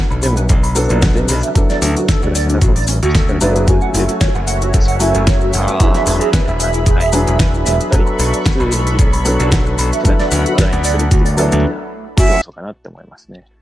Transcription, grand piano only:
Already playing: F#3 B3 D4 A4
0.75 F#3 B3 D4 A4
1.55 D3 F#3 B3 E4 A4
3.41 F#3 B3 D4 E4 B4
3.67 F#3 A3 C#4 E4 G#5
4.99 F#3 A3 C#4 E4 G#5
5.79 F#3 B3 D4 E4 G#4
7.12 F#3 B3 D4 E4 G#4
7.92 F#3 B3 D4 A4
9.25 F#3 B3 D4 A4
10.04 D3 F#3 B3 E4 A4
11.37 F#3 B3 D4 E4 A4
12.17 F#3 A3 C#4 E4 G#5

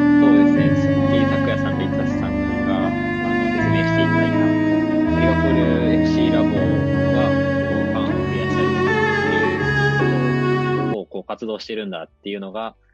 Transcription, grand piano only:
Already playing: B2 A3 B3 F#4
0.21 A3 B3 F#4
0.57 G1
0.95 A3 B3 D4 F4
1.72 A3 B3 D4 F4
2.11 D2
2.47 A3 B3 D4 F4
3.21 A3 B3 D4 F4
3.59 A1
3.96 G#3 B3 C#4 E4
4.70 G#3 B3 C#4 E4
5.07 E2
5.44 G#3 B3 C#4 E4
6.17 G#3 B3 C#4 E4
6.56 F#1
6.93 F#3 A3 C#4 D#4
7.70 F#3 A3 C#4 D#4
8.10 C#2
8.49 F#3 A3 C#4 D#4
9.23 F#3 A3 C#4 D#4
9.61 C#2
9.98 G#3 B3 C#4 E4
10.76 G#3 B3 C#4 E4

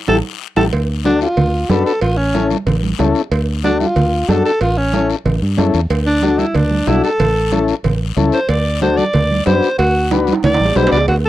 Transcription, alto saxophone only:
0.08 A4
0.57 A4
1.05 D4
1.22 F4
1.70 A4
1.86 A4
2.02 F4
2.17 C#4
3.64 D4
3.80 F4
4.29 A4
4.45 A4
4.61 F4
4.78 C#4
6.06 D4
6.39 E4
6.55 D4
6.88 E4
7.04 A4
8.33 C5
8.49 D5
8.82 C5
8.97 D5
9.46 C5
9.78 F#4
10.44 D5
10.77 C5
10.92 D5
11.08 F#4
11.25 A4

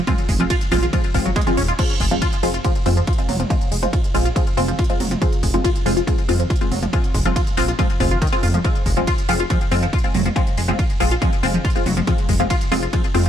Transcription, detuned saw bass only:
0.29 F1
0.72 A#1
1.14 G#1
1.57 D#1
2.00 F1
2.43 F1
2.86 F2
3.29 F1
3.72 F1
4.15 A#1
4.57 F1
5.00 F1
5.43 F1
5.86 F1
6.29 F2
6.72 F1
7.15 F1
7.57 A#1
8.00 F1
8.43 F2
8.86 F1
9.29 F1
9.72 F2
10.15 F1
10.58 F1
11.00 A#1
11.43 F1
11.86 F1
12.29 F1
12.72 F1
13.14 F2

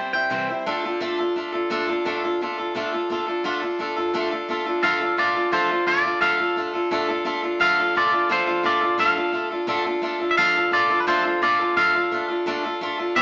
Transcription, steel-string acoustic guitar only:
Already playing: G3 C4 E4 C5
0.13 G3 C4 E4 C5
0.30 C3 E3 G3 C4 E4 C5
0.49 G3 C4 E4 C5
0.66 D3 A3 D4 F4 A4
0.84 D4 F4 A4
1.00 D3 A3 D4 F4 A4
1.19 D4 F4 A4
1.36 A3 D4 F4 A4
1.52 D4 F4 A4
1.70 D3 A3 D4 F4 A4
1.88 D4 F4 A4
2.05 D3 A3 D4 F4 A4
2.24 D4 F4 A4
2.41 A3 D4 F4 A4
2.58 D4 F4 A4
2.75 D3 A3 D4 F4 A4
2.93 D4 F4 A4
3.10 A3 D4 F4 A4
3.27 D4 F4 A4
3.44 D3 A3 D4 F4 A4
3.60 D4 F4 A4
3.79 A3 D4 F4 A4
3.97 D4 F4 A4
4.14 D3 A3 D4 F4 A4
4.31 D4 F4 A4
4.48 A3 D4 F4 A4
4.65 D4 F4 A4
4.83 D3 A3 D4 F4 A4
5.00 D4 F4 A4
5.17 A3 D4 F4 A4
5.34 D4 F4 A4
5.52 D3 A3 D4 F4 A4
5.69 D4 F4 A4
5.87 A3 D4 F4 A4
6.03 D4 F4 A4
6.21 D3 A3 D4 F4 A4
6.38 D4 F4 A4
6.56 A3 D4 F4 A4
6.73 D4 F4 A4
6.91 D3 A3 D4 F4 A4
7.08 D4 F4 A4
7.25 A3 D4 F4 A4
7.42 D4 F4 A4
7.60 D3 A3 D4 F4 A4
7.78 D4 F4 A4
7.95 A3 D4 F4 A4
8.12 D4 F4 A4
8.29 D3 A3 D4 F4 A4
8.46 D4 F4 A4
8.63 A3 D4 F4 A4
8.81 D4 F4 A4
8.98 D3 A3 D4 F4 A4
9.15 D4 F4 A4
9.32 A3 D4 F4 A4
9.50 D4 F4 A4
9.67 D3 A3 D4 F4 A4
9.85 D4 F4 A4
10.02 A3 D4 F4 A4
10.20 D4 F4 A4
10.37 D3 A3 D4 F4 A4
10.55 D4 F4 A4
10.71 A3 D4 F4 A4
10.89 D4 F4 A4
11.07 D3 A3 D4 F4 A4
11.23 D4 F4 A4
11.42 A3 D4 F4 A4
11.59 D4 F4 A4
11.76 D3 A3 D4 F4 A4
11.94 D4 F4 A4
12.11 A3 D4 F4 A4
12.28 D4 F4 A4
12.46 D3 A3 D4 F4 A4
12.63 D4 F4 A4
12.81 A3 D4 F4 A4
12.98 D4 F4 A4
13.16 C3 E3 G3 C4 E4 C5

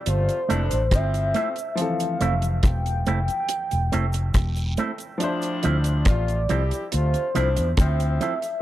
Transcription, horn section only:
0.05 C3 A3 F4
0.47 B2 D3 D4
0.91 A2 F3 C4
5.21 A2 F3 D4
6.06 C3 A3 F4
6.49 G3 E4 G4
6.92 C3 A3 F4
7.34 A2 F3 D4
7.77 A2 F3 C4

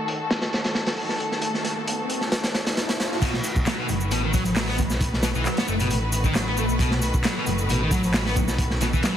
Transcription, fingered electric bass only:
3.56 B1
3.89 F#1
4.12 A1
4.91 B1
5.35 B1
5.68 F#1
5.91 A1
6.69 B1
7.14 B1
7.47 F#1
7.69 A1
8.48 B1
8.94 B1

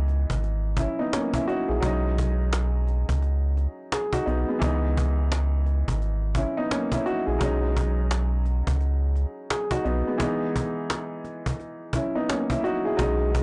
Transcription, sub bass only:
Already playing: C#2
0.30 G#1
1.69 A#1
1.83 B1
3.09 C#2
4.27 B1
4.62 C#2
5.88 G#1
7.27 A#1
7.41 B1
8.67 C#2
9.85 B1
12.99 B1

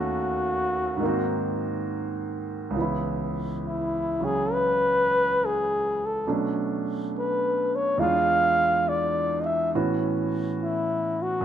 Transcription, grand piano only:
Already playing: D#2 D#3 A3 C#4 F#4
0.97 G#2 D#3
1.03 A#3 C4
1.08 F#4
2.71 C#2 C#3
2.77 E3 B3
2.82 E4
4.20 C#3 F#3 C#4
6.27 B2 F#3 A3 C#4 D4
7.98 E2 E3 G#3
8.02 D4 F4
9.75 A2 E3 B3 C#4 F#4
11.41 F#2

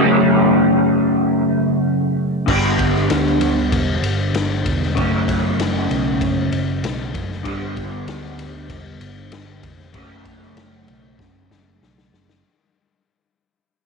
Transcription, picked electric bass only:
2.48 G1
2.79 G1
3.10 D2
3.41 D2
3.73 E1
4.03 G1
4.34 G1
4.66 E1
4.97 F#1
5.59 F#1
5.90 B1
6.21 F#1
6.52 F#1
6.83 B1
7.15 F#1
7.46 G1
7.77 G1
8.07 D2
8.38 D2
8.70 E1
9.01 G1
9.32 G1
9.64 F1
9.94 F#1
10.57 F#1
10.88 B1
11.19 F#1
11.51 F#1
11.82 B1
12.12 F#1

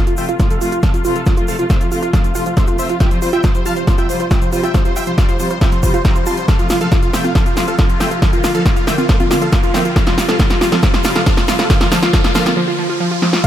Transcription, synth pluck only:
0.07 F4
0.18 F3
0.29 F4
0.40 F4
0.51 F3
0.61 F4
0.72 F4
0.83 F3
0.94 F4
1.05 F4
1.16 F3
1.26 F4
1.37 F4
1.48 F3
1.59 F4
1.70 F4
1.81 F3
1.92 F4
2.03 F4
2.13 F3
2.24 F4
2.35 F4
2.46 F3
2.57 F4
2.68 F4
2.79 F3
2.90 F4
3.00 F4
3.11 F3
3.22 F4
3.33 F4
3.44 F3
3.55 F4
3.66 F4
3.76 F3
3.87 F4
3.98 F4
4.09 F3
4.20 F4
4.31 F4
4.42 F3
4.53 F4
4.63 F4
4.74 F3
4.85 F4
4.96 F4
5.07 F3
5.18 F4
5.29 F4
5.40 F3
5.50 F4
5.61 F4
5.72 F3
5.83 F4
5.94 F4
6.05 F3
6.16 F4
6.27 F4
6.37 F3
6.48 F3
6.59 F4
6.70 F4
6.81 F3
6.92 F4
7.03 F4
7.14 F3
7.24 F4
7.35 F3
7.46 F4
7.57 F4
7.68 F3
7.79 F4
7.90 F4
8.00 F3
8.11 F4
8.22 F3
8.33 F4
8.44 F4
8.55 F3
8.66 F4
8.76 F4
8.87 F3
8.98 F4
9.09 F3
9.20 F4
9.31 F4
9.42 F3
9.52 F4
9.63 F4
9.74 F3
9.85 F4
9.96 F3
10.07 F4
10.18 F4
10.28 F3
10.39 F3
10.50 F4
10.61 F4
10.72 F3
10.83 F3
10.94 F4
11.05 F4
11.16 F3
11.26 F3
11.37 F4
11.48 F4
11.59 F3
11.70 F3
11.81 F4
11.92 F3
12.02 F4
12.13 F3
12.24 F4
12.35 F3
12.46 F4
12.57 F3
12.68 F4
12.79 F3
12.89 F4
13.00 F3
13.11 F4
13.22 F3
13.33 F4

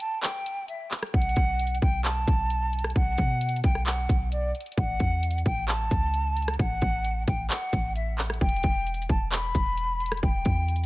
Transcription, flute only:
0.00 A5
0.23 G5
0.68 E5
1.14 F#5
1.82 G5
2.05 A5
2.96 F#5
3.64 G5
3.87 F#5
4.32 D5
4.77 F#5
5.46 G5
5.68 A5
6.59 F#5
7.27 G5
7.50 F#5
7.96 E5
8.41 G5
9.09 A5
9.32 B5
10.23 G5

